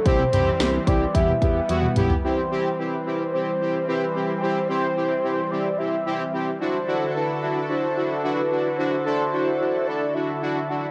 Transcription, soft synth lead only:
\new Staff \with { instrumentName = "Soft synth lead" } { \time 4/4 \key c \lydian \tempo 4 = 110 c''4. d''8 e''4. r8 | c''4 b'4 c''4 b'4 | c''8 c''4. d''8 e''4 r8 | c''4 b'4 c''4 b'4 |
c''8 c''4. d''8 e''4 r8 | }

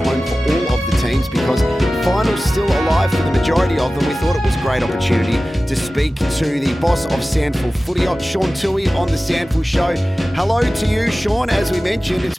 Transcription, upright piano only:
\new Staff \with { instrumentName = "Upright piano" } { \time 4/4 \key dis \phrygian \tempo 4 = 136 <gis b e' gis' b'>4 r2 <gis b e' gis' b'>8 <gis b e' gis' b'>8 | <fis ais dis' fis' ais'>4. r4. <fis ais dis' fis' ais'>8 <fis ais dis' fis' ais'>8 | <fis ais cis' fis' ais'>4. r4. <fis ais cis' fis' ais'>8 <fis ais cis' fis' ais'>8 | <cis' dis' fis' ais'>4. r8 <cis' dis' fis' ais'>4. <cis' e' gis' b'>8~ |
<cis' e' gis' b'>4 r4 <cis' e' gis' b'>4. r8 | <cis' e' fis' b'>4. r8 <cis' e' fis' ais'>4. r8 | <dis' e' gis' b'>4. r8 <dis' e' gis' b'>4. r8 | }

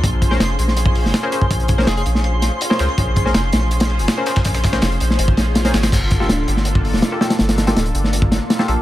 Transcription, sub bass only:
\new Staff \with { instrumentName = "Sub bass" } { \clef bass \time 4/4 \key bes \major \tempo 4 = 163 bes,,4 f,,8 bes,,4~ bes,,16 f,,16 r4 | bes,,4 f,,8 bes,,4~ bes,,16 r8. des,16 r16 | bes,,4 f,,8 bes,,4~ bes,,16 f,,16 r4 | bes,,4 f,,8 bes,,8 aes,,8 bes,,4 aes,,8 |
g,,4 d,,8 g,,4~ g,,16 d,,16 r4 | g,,4 d,,8 g,,4~ g,,16 r8. bes,,16 r16 | }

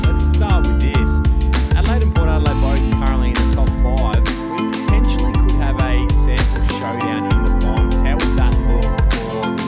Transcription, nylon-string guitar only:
\new Staff \with { instrumentName = "Nylon-string guitar" } { \time 4/4 \key a \minor \tempo 4 = 99 d8 f8 d'8 a8 f8 d'8 a8 f8 | a,8 a8 e'8 c'8 e8 e'8 c'8 a8 | g,8 g8 d'8 b8 d8 d'8 b8 g8 | f,8 f8 c'8 a8 c8 c'8 g16 a16 f8 | }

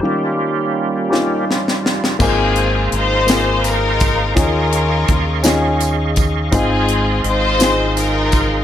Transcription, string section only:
\new Staff \with { instrumentName = "String section" } { \time 6/8 \key aes \major \tempo 4. = 55 r2. | <c' f' aes'>4 <ees' f' c''>4 <ees' f' bes'>4 | <des' f' bes'>2 r4 | <c' f' aes'>4 <ees' f' c''>4 <ees' f' bes'>4 | }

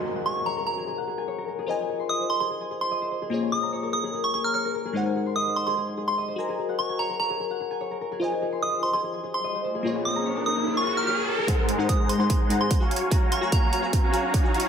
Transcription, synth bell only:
\new Staff \with { instrumentName = "Synth bell" } { \time 4/4 \key bes \minor \tempo 4 = 147 r8 des'''8 bes''8 bes''4. r4 | r4 ees'''8 c'''16 c'''16 r8. c'''8 r8. | r8 ees'''8 r8 ees'''8. des'''16 des'''16 f'''16 f'''16 r8. | r4 ees'''8 c'''16 c'''16 r8. c'''8 r8. |
r8 des'''8 bes''8 bes''4. r4 | r4 ees'''8 c'''16 c'''16 r8. c'''8 r8. | r8 ees'''8 r8 ees'''8. des'''16 des'''16 f'''16 f'''16 r8. | r4 ees'''8 c'''16 c'''16 r8. c'''8 r8. |
r8 des'''8 bes''8 bes''4. r4 | }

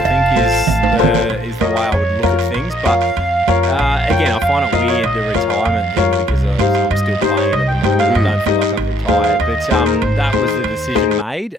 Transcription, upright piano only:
\new Staff \with { instrumentName = "Upright piano" } { \time 4/4 \key bes \dorian \tempo 4 = 193 r4 <f' a' c''>8 r4. <f' a' c''>8 r8 | r4 <f' bes' des''>8 r4. <f' bes' des''>8 r8 | r4 <f' bes' des''>8 r4. <f' bes' des''>8 r8 | r4 <f' bes' des''>8 r4. <f' bes' ees''>8 r8 |
r4 <f' bes' des''>8 r4. <f' bes' des''>8 r8 | r4 <ees' g' c''>8 r4. <ees' g' c''>8 r8 | r4 <ees' g' c''>8 r4. <ees' g' ees''>8 r8 | r4 <ees' aes' c''>8 r4. <ees' aes' c''>8 r8 |
r4 <ees' aes' c''>8 r4. <ees' aes' c''>8 r8 | }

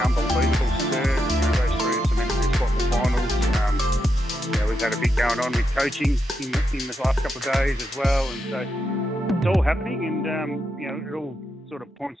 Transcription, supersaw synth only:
\new Staff \with { instrumentName = "Supersaw synth" } { \time 4/4 \key f \major \tempo 4 = 120 <a e' f' d''>16 <a e' f' d''>16 r16 <a e' f' d''>8 <a e' f' e''>16 <a e' f' e''>16 r16 <a e' f' e''>16 <a e' f' e''>8 <a e' f' d''>16 r16 <a e' f' d''>16 <a e' f' d''>16 r16 | r1 | r1 | r1 |
r1 | r1 | }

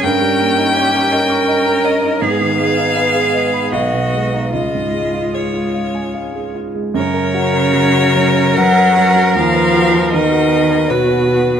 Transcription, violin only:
\new Staff \with { instrumentName = "Violin" } { \time 3/4 \key fis \major \tempo 4 = 78 g''2~ g''8 dis''8 | eis''2 dis''4 | dis''4 cis''4. r8 | cis''2 fis''4 |
eis''4 dis''4 b'4 | }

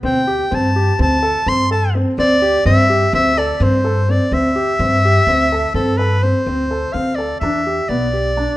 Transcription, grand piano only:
\new Staff \with { instrumentName = "Grand piano" } { \time 9/8 \key c \major \tempo 4. = 84 c'8 g'8 c'8 g'8 c'8 a'8 c'8 a'8 c'8 | c'8 g'8 c'8 g'8 c'8 a'8 c'8 a'8 c'8 | c'8 g'8 c'8 g'8 c'8 a'8 c'8 a'8 c'8 | c'8 a'8 c'8 a'8 d'8 g'8 b8 g'8 d'8 | }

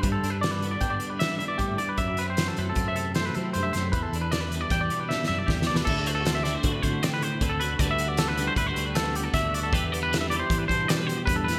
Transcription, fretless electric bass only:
\new Staff \with { instrumentName = "Fretless electric bass" } { \clef bass \time 5/4 \key e \minor \tempo 4 = 155 g,8 g,4. g,8 r4. g,8 r8 | fis,4. fis,8 fis,4. fis8 fis,8 fis,8 | e,8 e,4. e,8 r4 fis,8 e,8 d,8 | d,2 d8 d4. d,4 |
d,2 d,8 d,4. d,4 | e,2 e8 e4. e,4 | }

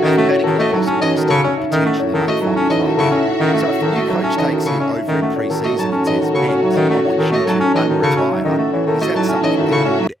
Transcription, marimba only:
\new Staff \with { instrumentName = "Marimba" } { \time 3/4 \key a \lydian \tempo 4 = 107 cis'16 a'16 e'16 a'16 r16 dis'16 r16 dis'16 fis'16 cis''16 r16 dis'16 | cis'16 a'16 e'16 a'16 fis'16 dis'16 cis'16 dis'16 fis'16 cis''16 r16 dis'16 | cis'16 a'16 e'16 a'16 fis'16 dis'16 cis'16 dis'16 fis'16 cis''16 r16 dis'16 | cis'16 a'16 e'16 a'16 fis'16 dis'16 cis'16 dis'16 r16 cis''16 fis'16 dis'16 |
cis'16 a'16 e'16 a'16 fis'16 dis'16 cis'16 dis'16 fis'16 cis''16 fis'16 dis'16 | cis'16 a'16 e'16 a'16 fis'16 dis'16 r16 dis'16 fis'16 cis''16 fis'16 dis'16 | }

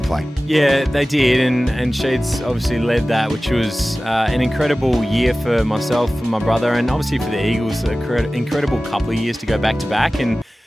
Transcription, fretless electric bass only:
\new Staff \with { instrumentName = "Fretless electric bass" } { \clef bass \time 4/4 \key d \major \tempo 4 = 92 d,16 d16 d8 r16 d,16 r16 a,,16 r8 cis,8 r16 a,,16 r16 a,,16 | d,16 d16 d8 r16 d,16 r16 a,,16 r8 cis,8 r16 a,,16 r16 a,,16 | d,16 d16 d8 r16 d,16 r16 a,,16 r8 cis,8 r16 a,,16 r16 a,,16 | d,16 d16 d8 r16 d,16 r16 a,,16 r8 cis,8 r16 a,,16 r16 a,,16 | }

